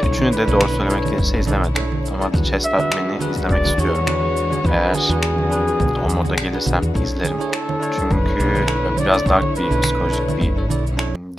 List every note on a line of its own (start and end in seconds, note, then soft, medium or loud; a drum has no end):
0.00 0.13 B1 loud
0.00 2.30 D3 medium
0.00 2.30 A3 medium
0.00 0.43 D4 medium
0.00 2.30 E4 medium
0.00 0.44 E4 medium
0.00 0.44 A4 medium
0.00 2.30 C#5 medium
0.00 0.32 C#5 loud
0.00 kick loud
0.00 shaker soft
0.04 0.45 C#5 medium
0.19 low conga medium
0.32 1.44 B4 loud
0.32 shaker medium
0.46 1.11 B1 loud
0.46 0.86 D4 medium
0.46 0.86 E4 medium
0.46 0.87 A4 medium
0.46 0.87 C#5 medium
0.46 shaker soft
0.61 finger snap loud
0.61 low conga medium
0.61 shaker soft
0.88 1.30 D4 medium
0.88 1.30 E4 medium
0.88 1.31 A4 medium
0.88 1.31 C#5 loud
0.88 shaker medium
1.05 low conga medium
1.05 shaker soft
1.18 1.47 F#1 medium
1.18 kick loud
1.18 shaker soft
1.33 1.40 D4 medium
1.33 1.41 E4 medium
1.33 1.41 A4 medium
1.33 1.41 C#5 medium
1.46 2.26 B1 medium
1.46 1.59 D4 medium
1.46 1.60 E4 medium
1.46 1.60 A4 medium
1.46 1.60 D5 medium
1.46 low conga medium
1.46 shaker medium
1.64 shaker soft
1.75 2.16 D4 medium
1.75 2.17 E4 medium
1.75 2.17 A4 medium
1.75 2.18 C#5 loud
1.75 finger snap loud
1.75 shaker soft
1.92 low conga medium
2.06 shaker medium
2.19 2.26 D4 medium
2.19 2.27 E4 medium
2.19 2.27 A4 medium
2.19 2.28 D5 loud
2.19 shaker soft
2.32 2.44 E2 loud
2.32 6.91 E3 medium
2.32 6.91 G#3 medium
2.32 2.74 D4 medium
2.32 6.91 D4 medium
2.32 2.74 F#4 medium
2.32 6.91 F#4 medium
2.32 2.75 G#4 medium
2.32 2.75 B4 medium
2.32 kick loud
2.32 low conga medium
2.32 shaker soft
2.63 3.17 E5 loud
2.63 shaker medium
2.77 3.17 D4 medium
2.77 3.17 F#4 medium
2.77 3.17 G#4 medium
2.77 3.18 B4 medium
2.77 low conga medium
2.77 shaker soft
2.92 finger snap loud
2.92 shaker soft
3.19 3.61 D4 medium
3.19 3.61 F#4 medium
3.19 3.61 G#4 medium
3.19 3.62 B4 loud
3.19 low conga medium
3.19 shaker medium
3.36 kick medium
3.36 shaker soft
3.49 3.69 E1 medium
3.49 3.81 D5 loud
3.49 kick loud
3.49 shaker soft
3.64 3.71 D4 medium
3.64 3.71 F#4 medium
3.64 3.72 G#4 medium
3.64 3.72 B4 medium
3.64 low conga medium
3.77 4.57 E2 medium
3.77 3.90 D4 medium
3.77 3.90 F#4 medium
3.77 3.91 G#4 medium
3.77 3.91 C#5 medium
3.77 4.68 C#5 loud
3.77 shaker medium
3.95 shaker soft
4.06 4.47 D4 medium
4.06 4.48 F#4 medium
4.06 4.48 G#4 medium
4.06 4.49 B4 loud
4.06 finger snap loud
4.06 low conga medium
4.06 shaker soft
4.37 shaker medium
4.50 4.57 D4 medium
4.50 4.58 F#4 medium
4.50 4.58 G#4 medium
4.50 4.59 C#5 medium
4.50 low conga medium
4.50 shaker soft
4.63 4.75 E2 loud
4.63 5.05 D4 medium
4.63 5.05 F#4 medium
4.63 5.06 G#4 medium
4.63 5.06 B4 medium
4.63 4.97 B4 loud
4.63 kick loud
4.63 shaker soft
4.94 6.67 G#4 loud
4.94 low conga medium
4.94 shaker medium
5.08 5.73 E2 loud
5.08 5.47 D4 medium
5.08 5.48 F#4 medium
5.08 5.48 G#4 medium
5.08 5.48 B4 medium
5.08 shaker soft
5.23 finger snap medium
5.23 shaker soft
5.38 low conga medium
5.50 5.91 D4 loud
5.50 5.92 F#4 medium
5.50 5.92 G#4 medium
5.50 5.93 B4 loud
5.50 shaker medium
5.68 shaker soft
5.80 6.09 B1 medium
5.80 kick loud
5.80 low conga medium
5.80 shaker soft
5.95 6.02 D4 medium
5.95 6.02 F#4 medium
5.95 6.02 G#4 medium
5.95 6.03 B4 medium
6.09 6.37 E2 medium
6.09 shaker medium
6.25 low conga medium
6.25 shaker soft
6.37 6.57 B1 medium
6.37 finger snap loud
6.37 shaker soft
6.52 6.92 D4 medium
6.52 6.92 F#4 medium
6.52 6.92 G#4 medium
6.52 6.93 B4 medium
6.66 6.77 B1 medium
6.66 low conga medium
6.66 shaker medium
6.82 6.91 E2 medium
6.82 shaker soft
6.94 7.05 B1 loud
6.94 11.16 D3 medium
6.94 11.16 A3 medium
6.94 7.36 D4 medium
6.94 7.36 E4 medium
6.94 11.16 E4 medium
6.94 7.36 A4 medium
6.94 11.16 C#5 medium
6.94 7.37 C#5 medium
6.94 kick loud
6.94 shaker soft
7.24 7.56 G#4 medium
7.24 low conga medium
7.24 shaker medium
7.38 7.78 D4 medium
7.38 7.78 E4 medium
7.38 7.79 A4 medium
7.38 7.79 C#5 medium
7.38 shaker soft
7.53 8.14 A4 loud
7.53 finger snap medium
7.53 shaker soft
7.69 low conga medium
7.80 8.22 D4 medium
7.80 8.22 E4 medium
7.80 8.23 A4 medium
7.80 8.23 C#5 loud
7.80 shaker medium
7.98 kick medium
7.98 shaker soft
8.10 8.30 F#1 medium
8.10 9.00 B4 loud
8.10 kick loud
8.10 low conga medium
8.10 shaker soft
8.25 8.32 D4 medium
8.25 8.33 E4 medium
8.25 8.33 A4 medium
8.25 8.34 C#5 medium
8.38 9.19 B1 medium
8.38 8.51 D4 medium
8.38 8.52 E4 medium
8.38 8.52 A4 medium
8.38 8.53 D5 medium
8.38 shaker medium
8.55 low conga medium
8.55 shaker soft
8.67 9.09 D4 medium
8.67 9.09 E4 medium
8.67 9.09 A4 medium
8.67 9.10 C#5 loud
8.67 finger snap medium
8.67 shaker soft
8.97 9.29 D5 loud
8.97 low conga medium
8.97 shaker medium
9.12 9.19 D4 medium
9.12 9.19 E4 medium
9.12 9.20 A4 medium
9.12 9.20 D5 medium
9.12 shaker soft
9.25 9.36 B1 loud
9.25 9.66 D4 medium
9.25 9.67 E4 medium
9.25 9.67 A4 medium
9.25 9.68 C#5 medium
9.25 9.56 C#5 loud
9.25 kick loud
9.25 shaker soft
9.42 low conga medium
9.55 10.67 B4 loud
9.55 shaker medium
9.69 10.34 B1 medium
9.69 10.09 D4 medium
9.69 10.09 E4 medium
9.69 10.10 A4 medium
9.69 10.10 C#5 medium
9.69 shaker soft
9.84 finger snap medium
9.84 low conga medium
9.84 shaker soft
10.11 10.53 D4 medium
10.11 10.53 E4 medium
10.11 10.54 A4 medium
10.11 10.54 C#5 medium
10.11 shaker medium
10.28 low conga medium
10.28 shaker soft
10.41 10.70 F#1 medium
10.41 kick loud
10.41 shaker soft
10.56 10.63 D4 medium
10.56 10.63 E4 medium
10.56 10.64 A4 medium
10.56 10.64 C#5 medium
10.69 11.16 B1 medium
10.69 10.82 D4 medium
10.69 10.83 E4 medium
10.69 10.83 A4 medium
10.69 10.84 D5 medium
10.69 low conga medium
10.69 shaker medium
10.87 shaker soft
10.97 11.16 D4 medium
10.97 11.16 E4 medium
10.97 11.16 A4 medium
10.97 11.16 C#5 loud
10.97 finger snap medium
10.97 shaker soft